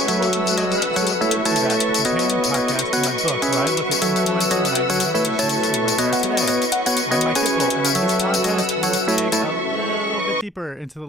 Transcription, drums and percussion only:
0.08 closed hi-hat medium
0.08 tambourine medium
0.23 closed hi-hat soft
0.23 tambourine soft
0.33 closed hi-hat medium
0.47 closed hi-hat soft
0.47 tambourine medium
0.58 closed hi-hat medium
0.58 tambourine soft
0.72 closed hi-hat soft
0.72 tambourine soft
0.82 closed hi-hat medium
0.96 closed hi-hat soft
0.96 tambourine medium
1.07 closed hi-hat medium
1.07 tambourine soft
1.22 tambourine soft
1.31 closed hi-hat medium
1.45 closed hi-hat soft
1.45 tambourine medium
1.56 closed hi-hat medium
1.56 tambourine soft
1.70 closed hi-hat soft
1.70 tambourine soft
1.80 closed hi-hat medium
1.94 closed hi-hat soft
1.94 tambourine medium
2.05 closed hi-hat medium
2.05 tambourine medium
2.19 closed hi-hat soft
2.19 tambourine soft
2.30 closed hi-hat medium
2.44 closed hi-hat soft
2.44 tambourine medium
2.54 closed hi-hat medium
2.54 tambourine medium
2.68 closed hi-hat soft
2.68 tambourine soft
2.79 closed hi-hat medium
2.93 closed hi-hat soft
2.93 tambourine medium
3.03 closed hi-hat medium
3.03 tambourine medium
3.18 tambourine soft
3.28 closed hi-hat medium
3.42 closed hi-hat soft
3.42 tambourine medium
3.53 closed hi-hat medium
3.53 tambourine medium
3.67 closed hi-hat soft
3.67 tambourine soft
3.77 closed hi-hat medium
3.91 closed hi-hat soft
3.91 tambourine medium
4.02 closed hi-hat medium
4.02 tambourine medium
4.16 closed hi-hat soft
4.16 tambourine soft
4.26 closed hi-hat medium
4.41 closed hi-hat soft
4.41 tambourine medium
4.51 closed hi-hat medium
4.51 tambourine medium
4.65 closed hi-hat soft
4.65 tambourine soft
4.75 closed hi-hat medium
4.90 closed hi-hat soft
4.90 tambourine medium
5.00 closed hi-hat medium
5.00 tambourine medium
5.15 tambourine soft
5.25 closed hi-hat medium
5.39 closed hi-hat soft
5.39 tambourine medium
5.49 closed hi-hat medium
5.49 tambourine medium
5.63 closed hi-hat soft
5.63 tambourine soft
5.74 closed hi-hat medium
5.88 closed hi-hat soft
5.88 tambourine medium
5.98 closed hi-hat medium
5.98 tambourine medium
6.13 closed hi-hat soft
6.13 tambourine soft
6.23 closed hi-hat medium
6.37 closed hi-hat soft
6.37 tambourine medium
6.48 closed hi-hat medium
6.48 tambourine medium
6.62 closed hi-hat soft
6.62 tambourine soft
6.72 closed hi-hat medium
6.86 closed hi-hat soft
6.86 tambourine medium
6.97 closed hi-hat medium
6.97 tambourine medium
7.12 tambourine soft
7.21 closed hi-hat medium
7.35 closed hi-hat medium
7.35 tambourine medium
7.46 closed hi-hat medium
7.46 tambourine medium
7.60 closed hi-hat soft
7.60 tambourine soft
7.70 closed hi-hat medium
7.85 closed hi-hat medium
7.85 tambourine medium
7.95 closed hi-hat medium
7.95 tambourine medium
8.09 closed hi-hat soft
8.09 tambourine soft
8.20 closed hi-hat medium
8.34 closed hi-hat medium
8.34 tambourine medium
8.44 closed hi-hat medium
8.44 tambourine medium
8.58 closed hi-hat soft
8.58 tambourine soft
8.69 closed hi-hat medium
8.83 closed hi-hat medium
8.83 tambourine medium
8.93 closed hi-hat medium
8.93 tambourine medium
9.08 tambourine soft
9.18 closed hi-hat medium
9.32 closed hi-hat medium
9.32 tambourine medium

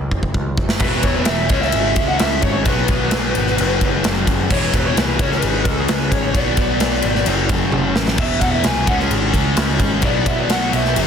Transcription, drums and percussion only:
0.11 kick medium
0.23 kick medium
0.34 kick medium
0.58 kick medium
0.69 snare loud
0.80 kick loud
0.80 crash loud
1.03 kick medium
1.03 ride medium
1.25 snare loud
1.25 ride loud
1.49 kick loud
1.49 ride medium
1.62 snare soft
1.72 ride loud
1.96 kick medium
1.96 ride medium
2.19 snare loud
2.19 ride loud
2.42 kick medium
2.42 ride medium
2.65 kick loud
2.65 ride loud
2.88 kick loud
2.88 ride medium
3.11 snare loud
3.11 ride loud
3.35 ride medium
3.47 snare soft
3.58 ride loud
3.81 kick medium
3.81 ride medium
4.04 snare loud
4.04 ride loud
4.16 snare soft
4.27 kick medium
4.27 ride medium
4.51 kick loud
4.51 crash loud
4.74 kick medium
4.74 ride medium
4.97 snare loud
4.97 ride loud
5.19 kick loud
5.19 ride medium
5.32 snare soft
5.42 ride loud
5.65 kick medium
5.65 ride medium
5.88 snare loud
5.88 ride loud
6.01 snare soft
6.12 kick medium
6.12 ride medium
6.35 kick loud
6.35 ride loud
6.57 kick loud
6.57 ride medium
6.80 snare loud
6.80 ride loud
7.02 ride medium
7.15 snare soft
7.26 ride loud
7.49 kick medium
7.49 ride medium
7.72 high tom medium
7.96 snare loud
8.08 snare loud
8.18 kick loud
8.18 crash loud
8.41 kick medium
8.41 ride medium
8.64 snare loud
8.64 ride loud
8.87 kick loud
8.87 ride medium
9.00 snare soft
9.11 ride loud
9.34 kick medium
9.34 ride medium
9.57 snare loud
9.57 ride loud
9.69 snare soft
9.79 kick medium
9.79 ride medium
10.02 kick loud
10.02 ride loud
10.26 kick medium
10.26 ride medium
10.50 snare loud
10.50 ride loud
10.73 ride medium
10.85 snare soft
10.96 ride loud

